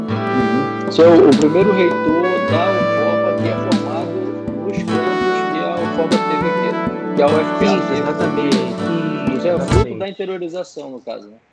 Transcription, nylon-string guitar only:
Already playing: F#4
0.08 A2 G3 B3
0.14 D4 E4
0.99 A2 G3 B3
1.04 D4 E4
2.48 A2 G3 B3
2.54 D4 E4
3.38 A2 G3 B3
3.43 D4 E4
4.88 E3 A3 B3
4.93 D4 F#4
5.77 E3 A3 B3
5.83 D4 F#4
7.28 E3 A3 B3
7.33 D4 F#4
8.19 E3 A3 D4
8.23 F#4
8.78 E3 A3 B3
8.83 D4 F#4
9.68 G3 B3
9.73 D4 E4

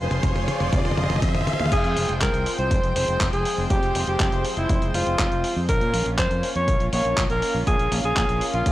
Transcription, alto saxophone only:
1.72 G#4
2.22 A#4
2.59 C5
2.96 C5
3.33 G#4
3.70 G4
4.08 G4
4.57 E4
4.94 F4
5.69 A#4
6.18 C5
6.56 C#5
6.93 C#5
7.30 A#4
7.67 G#4
8.05 G#4
8.54 F4

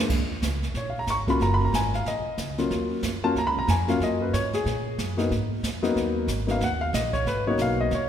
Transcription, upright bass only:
0.10 D#2
0.42 C#2
0.74 A#1
1.07 G#1
1.40 F#1
1.73 G#1
2.05 A#1
2.26 muted upright bass stroke
2.38 C#2
2.71 D#2
3.03 F#2
3.35 D#2
3.46 C#2
3.57 A#1
3.68 F2
4.00 F#2
4.33 G#2
4.65 A#2
4.98 F#2
5.31 G#2
5.63 F2
5.96 D#2
6.28 G#1
6.61 D#2
6.93 A#1
7.26 G#1
7.58 B1
7.91 D#2

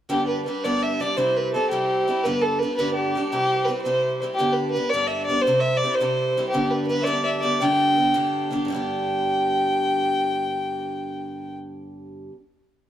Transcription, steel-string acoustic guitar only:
0.09 G2 D3 G3 B3 D4 G4
0.46 G3 B3 D4 G4
0.64 G2 D3 G3 B3 D4 G4
1.00 G3 B3 D4 G4
1.17 C3 G3 C4 E4 G4
1.54 G3 C4 E4 G4
1.71 C3 G3 C4 E4 G4
2.08 G3 C4 E4 G4
2.25 G2 D3 G3 B3 D4 G4
2.62 G3 B3 D4 G4
2.79 G2 D3 G3 B3 D4 G4
3.15 G3 B3 D4 G4
3.32 C3 G3 C4 E4 G4
3.68 G3 C4 E4 G4
3.85 C3 G3 C4 E4 G4
4.22 G3 C4 E4 G4
4.39 G2 D3 G3 B3 D4 G4
4.76 G3 B3 D4 G4
4.93 G2 D3 G3 B3 D4 G4
5.29 G3 B3 D4 G4
5.47 C3 G3 C4 E4 G4
5.83 G3 C4 E4 G4
6.00 C3 G3 C4 E4 G4
6.37 G3 C4 E4 G4
6.53 G2 D3 G3 B3 D4 G4
6.89 G3 B3 D4 G4
7.06 G2 D3 G3 B3 D4 G4
7.43 G3 B3 D4 G4
7.61 G2 D3 G3 B3 D4 G4
7.97 G3 B3 D4 G4
8.14 G2 D3 G3 B3 D4 G4
8.51 G3 B3 D4 G4
8.65 G2 D3
8.70 G3 B3
8.74 D4 G4

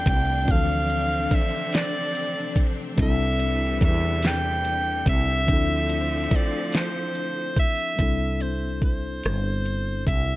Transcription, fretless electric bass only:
0.07 C2
0.49 D2
1.32 muted fretless electric bass stroke
2.99 C2
3.82 E2
5.07 C2
5.49 D2
6.32 muted fretless electric bass stroke
8.00 C2
9.25 G1
10.08 C2

